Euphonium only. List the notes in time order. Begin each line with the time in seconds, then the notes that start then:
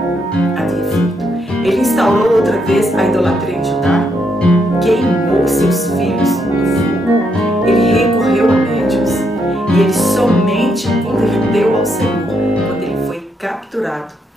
0.00 F3
0.15 F#3
0.32 F3
0.58 D#3
1.18 C#3
1.63 C3
1.77 G3
2.34 F3
2.51 F#3
2.66 F3
2.79 D#3
2.93 G#3
3.25 F#3
3.39 D#3
3.51 C#3
4.11 G#3
4.70 F3
4.87 F#3
5.02 F3
5.29 D#3
5.88 C#3
6.04 A#2
6.33 C3
6.47 F#3
7.05 A#3
7.20 F#3
7.36 G#3
7.62 A#3
8.21 C4
8.37 C4
8.66 A#3
8.79 G#3
9.37 F3
9.55 G#3
9.70 F#3
9.97 G#3
10.56 G3
10.86 G3
11.05 G#3
11.12 G3
11.71 D#3
11.86 F#3
12.02 F3
12.21 F3
12.28 D#3
12.87 C#3